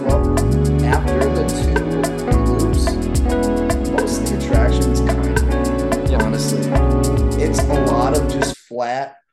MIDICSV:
0, 0, Header, 1, 5, 480
1, 0, Start_track
1, 0, Tempo, 555556
1, 78, Time_signature, 4, 2, 24, 8
1, 7379, End_track
2, 0, Start_track
2, 0, Title_t, "Tine electric piano"
2, 0, Program_c, 0, 4
2, 0, Control_c, 0, 64, 127
2, 0, Note_on_c, 0, 61, 87
2, 0, Note_on_c, 0, 62, 81
2, 0, Note_on_c, 0, 66, 78
2, 0, Note_on_c, 0, 73, 90
2, 44, Note_on_c, 0, 59, 83
2, 63, Note_off_c, 0, 62, 0
2, 63, Note_on_c, 0, 62, 82
2, 82, Note_off_c, 0, 66, 0
2, 82, Note_on_c, 0, 66, 77
2, 90, Control_c, 0, 64, 0
2, 94, Note_off_c, 0, 61, 0
2, 97, Note_off_c, 0, 73, 0
2, 101, Note_on_c, 0, 68, 98
2, 263, Control_c, 0, 64, 127
2, 872, Note_off_c, 0, 59, 0
2, 881, Note_off_c, 0, 62, 0
2, 891, Note_off_c, 0, 66, 0
2, 901, Note_off_c, 0, 68, 0
2, 904, Note_on_c, 0, 59, 82
2, 912, Note_on_c, 0, 62, 69
2, 923, Note_on_c, 0, 66, 78
2, 932, Note_on_c, 0, 73, 91
2, 1083, Note_off_c, 0, 59, 0
2, 1087, Note_off_c, 0, 62, 0
2, 1092, Note_off_c, 0, 66, 0
2, 1097, Note_off_c, 0, 73, 0
2, 1967, Note_on_c, 0, 59, 103
2, 1987, Note_on_c, 0, 61, 88
2, 2007, Note_on_c, 0, 64, 88
2, 2009, Control_c, 0, 64, 0
2, 2024, Note_on_c, 0, 66, 113
2, 2155, Control_c, 0, 64, 127
2, 2794, Note_off_c, 0, 59, 0
2, 2803, Note_off_c, 0, 61, 0
2, 2810, Note_on_c, 0, 59, 88
2, 2813, Note_off_c, 0, 64, 0
2, 2822, Note_off_c, 0, 66, 0
2, 2830, Note_on_c, 0, 61, 77
2, 2848, Note_on_c, 0, 64, 83
2, 2866, Note_on_c, 0, 71, 95
2, 3874, Note_off_c, 0, 61, 0
2, 3875, Note_off_c, 0, 59, 0
2, 3884, Note_on_c, 0, 61, 89
2, 3894, Note_off_c, 0, 64, 0
2, 3903, Note_off_c, 0, 71, 0
2, 3904, Note_on_c, 0, 62, 79
2, 3923, Note_on_c, 0, 66, 83
2, 3928, Control_c, 0, 64, 0
2, 3944, Note_on_c, 0, 69, 99
2, 4073, Control_c, 0, 64, 127
2, 4712, Note_off_c, 0, 61, 0
2, 4722, Note_off_c, 0, 62, 0
2, 4732, Note_off_c, 0, 66, 0
2, 4741, Note_on_c, 0, 61, 83
2, 4742, Note_off_c, 0, 69, 0
2, 4751, Note_on_c, 0, 62, 75
2, 4760, Note_on_c, 0, 66, 75
2, 4770, Note_on_c, 0, 73, 91
2, 4921, Note_off_c, 0, 61, 0
2, 4926, Note_off_c, 0, 62, 0
2, 4931, Note_off_c, 0, 66, 0
2, 4936, Note_off_c, 0, 73, 0
2, 5805, Note_on_c, 0, 61, 97
2, 5826, Note_on_c, 0, 62, 88
2, 5846, Note_on_c, 0, 66, 94
2, 5862, Note_on_c, 0, 68, 111
2, 6633, Note_off_c, 0, 61, 0
2, 6643, Note_off_c, 0, 62, 0
2, 6646, Note_on_c, 0, 61, 88
2, 6653, Note_off_c, 0, 66, 0
2, 6661, Note_off_c, 0, 68, 0
2, 6663, Note_on_c, 0, 62, 82
2, 6683, Note_on_c, 0, 66, 82
2, 6701, Note_on_c, 0, 73, 96
2, 7379, Note_off_c, 0, 61, 0
2, 7379, Note_off_c, 0, 62, 0
2, 7379, Note_off_c, 0, 66, 0
2, 7379, Note_off_c, 0, 73, 0
2, 7379, End_track
3, 0, Start_track
3, 0, Title_t, "Ambient pad"
3, 0, Program_c, 1, 92
3, 70, Note_on_c, 1, 52, 81
3, 71, Note_on_c, 1, 62, 76
3, 72, Note_on_c, 1, 68, 86
3, 73, Note_on_c, 1, 66, 73
3, 1975, Note_off_c, 1, 52, 0
3, 1975, Note_off_c, 1, 62, 0
3, 1976, Note_off_c, 1, 66, 0
3, 1976, Note_off_c, 1, 68, 0
3, 1997, Note_on_c, 1, 56, 79
3, 2002, Note_on_c, 1, 57, 70
3, 2003, Note_on_c, 1, 61, 88
3, 3898, Note_off_c, 1, 56, 0
3, 3901, Note_off_c, 1, 61, 0
3, 3908, Note_on_c, 1, 50, 81
3, 3910, Note_on_c, 1, 59, 70
3, 7379, Note_off_c, 1, 50, 0
3, 7379, Note_off_c, 1, 57, 0
3, 7379, Note_off_c, 1, 59, 0
3, 7379, End_track
4, 0, Start_track
4, 0, Title_t, "Fretless electric bass"
4, 0, Program_c, 2, 35
4, 79, Note_on_c, 2, 28, 90
4, 441, Note_off_c, 2, 28, 0
4, 441, Note_on_c, 2, 38, 72
4, 1279, Note_off_c, 2, 38, 0
4, 1279, Note_on_c, 2, 32, 74
4, 1944, Note_off_c, 2, 32, 0
4, 1997, Note_on_c, 2, 33, 86
4, 2359, Note_off_c, 2, 33, 0
4, 2359, Note_on_c, 2, 28, 80
4, 3678, Note_off_c, 2, 28, 0
4, 3678, Note_on_c, 2, 37, 82
4, 3849, Note_off_c, 2, 37, 0
4, 3917, Note_on_c, 2, 35, 84
4, 5117, Note_off_c, 2, 35, 0
4, 5117, Note_on_c, 2, 30, 81
4, 5542, Note_off_c, 2, 30, 0
4, 5835, Note_on_c, 2, 35, 90
4, 6194, Note_off_c, 2, 35, 0
4, 6194, Note_on_c, 2, 33, 76
4, 7379, Note_off_c, 2, 33, 0
4, 7379, End_track
5, 0, Start_track
5, 0, Title_t, "Drums"
5, 77, Note_on_c, 9, 36, 111
5, 86, Note_on_c, 9, 82, 44
5, 163, Note_off_c, 9, 36, 0
5, 172, Note_off_c, 9, 82, 0
5, 205, Note_on_c, 9, 82, 20
5, 291, Note_off_c, 9, 82, 0
5, 320, Note_on_c, 9, 77, 69
5, 325, Note_on_c, 9, 82, 79
5, 407, Note_off_c, 9, 77, 0
5, 412, Note_off_c, 9, 82, 0
5, 444, Note_on_c, 9, 82, 35
5, 531, Note_off_c, 9, 82, 0
5, 561, Note_on_c, 9, 82, 41
5, 647, Note_off_c, 9, 82, 0
5, 683, Note_on_c, 9, 82, 23
5, 769, Note_off_c, 9, 82, 0
5, 797, Note_on_c, 9, 36, 96
5, 801, Note_on_c, 9, 37, 72
5, 806, Note_on_c, 9, 82, 70
5, 884, Note_off_c, 9, 36, 0
5, 887, Note_off_c, 9, 37, 0
5, 892, Note_off_c, 9, 82, 0
5, 929, Note_on_c, 9, 82, 32
5, 1016, Note_off_c, 9, 82, 0
5, 1046, Note_on_c, 9, 77, 66
5, 1051, Note_on_c, 9, 82, 42
5, 1132, Note_off_c, 9, 77, 0
5, 1138, Note_off_c, 9, 82, 0
5, 1169, Note_on_c, 9, 82, 21
5, 1256, Note_off_c, 9, 82, 0
5, 1280, Note_on_c, 9, 63, 79
5, 1285, Note_on_c, 9, 82, 74
5, 1366, Note_off_c, 9, 63, 0
5, 1372, Note_off_c, 9, 82, 0
5, 1398, Note_on_c, 9, 36, 106
5, 1407, Note_on_c, 9, 82, 34
5, 1485, Note_off_c, 9, 36, 0
5, 1494, Note_off_c, 9, 82, 0
5, 1521, Note_on_c, 9, 37, 70
5, 1526, Note_on_c, 9, 82, 41
5, 1607, Note_off_c, 9, 37, 0
5, 1613, Note_off_c, 9, 82, 0
5, 1649, Note_on_c, 9, 82, 20
5, 1735, Note_off_c, 9, 82, 0
5, 1758, Note_on_c, 9, 77, 74
5, 1763, Note_on_c, 9, 82, 73
5, 1845, Note_off_c, 9, 77, 0
5, 1850, Note_off_c, 9, 82, 0
5, 1886, Note_on_c, 9, 82, 34
5, 1972, Note_off_c, 9, 82, 0
5, 1998, Note_on_c, 9, 36, 107
5, 2005, Note_on_c, 9, 82, 43
5, 2085, Note_off_c, 9, 36, 0
5, 2091, Note_off_c, 9, 82, 0
5, 2126, Note_on_c, 9, 82, 22
5, 2212, Note_off_c, 9, 82, 0
5, 2241, Note_on_c, 9, 82, 71
5, 2328, Note_off_c, 9, 82, 0
5, 2359, Note_on_c, 9, 36, 102
5, 2365, Note_on_c, 9, 82, 35
5, 2445, Note_off_c, 9, 36, 0
5, 2451, Note_off_c, 9, 82, 0
5, 2480, Note_on_c, 9, 77, 64
5, 2485, Note_on_c, 9, 82, 42
5, 2566, Note_off_c, 9, 77, 0
5, 2572, Note_off_c, 9, 82, 0
5, 2609, Note_on_c, 9, 82, 22
5, 2695, Note_off_c, 9, 82, 0
5, 2718, Note_on_c, 9, 36, 101
5, 2725, Note_on_c, 9, 82, 71
5, 2805, Note_off_c, 9, 36, 0
5, 2811, Note_off_c, 9, 82, 0
5, 2847, Note_on_c, 9, 82, 31
5, 2933, Note_off_c, 9, 82, 0
5, 2964, Note_on_c, 9, 82, 40
5, 3050, Note_off_c, 9, 82, 0
5, 3081, Note_on_c, 9, 82, 23
5, 3168, Note_off_c, 9, 82, 0
5, 3194, Note_on_c, 9, 77, 70
5, 3198, Note_on_c, 9, 36, 55
5, 3199, Note_on_c, 9, 82, 70
5, 3280, Note_off_c, 9, 77, 0
5, 3284, Note_off_c, 9, 36, 0
5, 3286, Note_off_c, 9, 82, 0
5, 3325, Note_on_c, 9, 82, 32
5, 3411, Note_off_c, 9, 82, 0
5, 3439, Note_on_c, 9, 37, 73
5, 3445, Note_on_c, 9, 82, 43
5, 3526, Note_off_c, 9, 37, 0
5, 3531, Note_off_c, 9, 82, 0
5, 3556, Note_on_c, 9, 63, 79
5, 3564, Note_on_c, 9, 82, 22
5, 3643, Note_off_c, 9, 63, 0
5, 3651, Note_off_c, 9, 82, 0
5, 3683, Note_on_c, 9, 82, 75
5, 3770, Note_off_c, 9, 82, 0
5, 3802, Note_on_c, 9, 82, 32
5, 3888, Note_off_c, 9, 82, 0
5, 3916, Note_on_c, 9, 36, 102
5, 3924, Note_on_c, 9, 82, 43
5, 4003, Note_off_c, 9, 36, 0
5, 4011, Note_off_c, 9, 82, 0
5, 4043, Note_on_c, 9, 82, 20
5, 4130, Note_off_c, 9, 82, 0
5, 4160, Note_on_c, 9, 82, 75
5, 4247, Note_off_c, 9, 82, 0
5, 4283, Note_on_c, 9, 82, 33
5, 4370, Note_off_c, 9, 82, 0
5, 4397, Note_on_c, 9, 77, 64
5, 4403, Note_on_c, 9, 82, 40
5, 4484, Note_off_c, 9, 77, 0
5, 4489, Note_off_c, 9, 82, 0
5, 4522, Note_on_c, 9, 82, 20
5, 4608, Note_off_c, 9, 82, 0
5, 4635, Note_on_c, 9, 36, 99
5, 4635, Note_on_c, 9, 37, 66
5, 4640, Note_on_c, 9, 82, 68
5, 4721, Note_off_c, 9, 37, 0
5, 4722, Note_off_c, 9, 36, 0
5, 4727, Note_off_c, 9, 82, 0
5, 4759, Note_on_c, 9, 82, 30
5, 4845, Note_off_c, 9, 82, 0
5, 4878, Note_on_c, 9, 82, 38
5, 4965, Note_off_c, 9, 82, 0
5, 5000, Note_on_c, 9, 82, 22
5, 5086, Note_off_c, 9, 82, 0
5, 5113, Note_on_c, 9, 77, 72
5, 5118, Note_on_c, 9, 82, 72
5, 5120, Note_on_c, 9, 63, 78
5, 5199, Note_off_c, 9, 77, 0
5, 5204, Note_off_c, 9, 82, 0
5, 5206, Note_off_c, 9, 63, 0
5, 5235, Note_on_c, 9, 36, 100
5, 5240, Note_on_c, 9, 82, 32
5, 5321, Note_off_c, 9, 36, 0
5, 5326, Note_off_c, 9, 82, 0
5, 5355, Note_on_c, 9, 37, 68
5, 5360, Note_on_c, 9, 82, 39
5, 5441, Note_off_c, 9, 37, 0
5, 5446, Note_off_c, 9, 82, 0
5, 5480, Note_on_c, 9, 82, 19
5, 5566, Note_off_c, 9, 82, 0
5, 5601, Note_on_c, 9, 82, 77
5, 5688, Note_off_c, 9, 82, 0
5, 5723, Note_on_c, 9, 82, 32
5, 5810, Note_off_c, 9, 82, 0
5, 5834, Note_on_c, 9, 36, 100
5, 5834, Note_on_c, 9, 77, 73
5, 5839, Note_on_c, 9, 82, 40
5, 5921, Note_off_c, 9, 36, 0
5, 5921, Note_off_c, 9, 77, 0
5, 5926, Note_off_c, 9, 82, 0
5, 5963, Note_on_c, 9, 82, 19
5, 6050, Note_off_c, 9, 82, 0
5, 6082, Note_on_c, 9, 82, 75
5, 6168, Note_off_c, 9, 82, 0
5, 6194, Note_on_c, 9, 36, 98
5, 6200, Note_on_c, 9, 82, 35
5, 6281, Note_off_c, 9, 36, 0
5, 6286, Note_off_c, 9, 82, 0
5, 6320, Note_on_c, 9, 82, 34
5, 6406, Note_off_c, 9, 82, 0
5, 6439, Note_on_c, 9, 82, 22
5, 6525, Note_off_c, 9, 82, 0
5, 6554, Note_on_c, 9, 36, 94
5, 6554, Note_on_c, 9, 77, 74
5, 6559, Note_on_c, 9, 82, 71
5, 6640, Note_off_c, 9, 77, 0
5, 6641, Note_off_c, 9, 36, 0
5, 6645, Note_off_c, 9, 82, 0
5, 6678, Note_on_c, 9, 82, 31
5, 6765, Note_off_c, 9, 82, 0
5, 6798, Note_on_c, 9, 82, 37
5, 6884, Note_off_c, 9, 82, 0
5, 6924, Note_on_c, 9, 82, 21
5, 7010, Note_off_c, 9, 82, 0
5, 7035, Note_on_c, 9, 36, 51
5, 7040, Note_on_c, 9, 82, 72
5, 7121, Note_off_c, 9, 36, 0
5, 7127, Note_off_c, 9, 82, 0
5, 7165, Note_on_c, 9, 82, 33
5, 7251, Note_off_c, 9, 82, 0
5, 7275, Note_on_c, 9, 37, 71
5, 7275, Note_on_c, 9, 77, 76
5, 7280, Note_on_c, 9, 82, 37
5, 7361, Note_off_c, 9, 37, 0
5, 7361, Note_off_c, 9, 77, 0
5, 7366, Note_off_c, 9, 82, 0
5, 7379, End_track
0, 0, End_of_file